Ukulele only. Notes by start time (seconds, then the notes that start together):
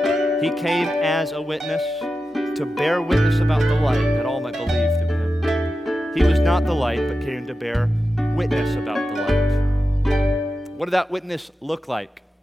0.04 D4 F#4 G4 B4
0.46 D4 F#4 B4
0.80 D4 G4 B4
2.01 D4 F#4 B4
2.35 D4 F#4 G4 B4
2.77 D4 F#4 B4
3.10 D4 E4 G4 A4
3.55 D4 E4 A4
3.89 D4 E4 G4 A4
5.08 D4 E4 A4
5.42 D4 E4 G4 A4
5.86 D4 E4 A4
6.19 D4 F#4 A4
6.65 D4 F#4
6.96 D4 F#4 A4
8.18 D4 F#4
8.51 D4 F#4 A4 C#5
8.95 D4 F#4 C#5
9.27 D4 G4 A4 B4
10.05 D4 G4 A4 B4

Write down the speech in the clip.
He came as a witness to bear witness about the light that all might believe through him. He was not the light, but came to bear witness about the light. What did that witness look like?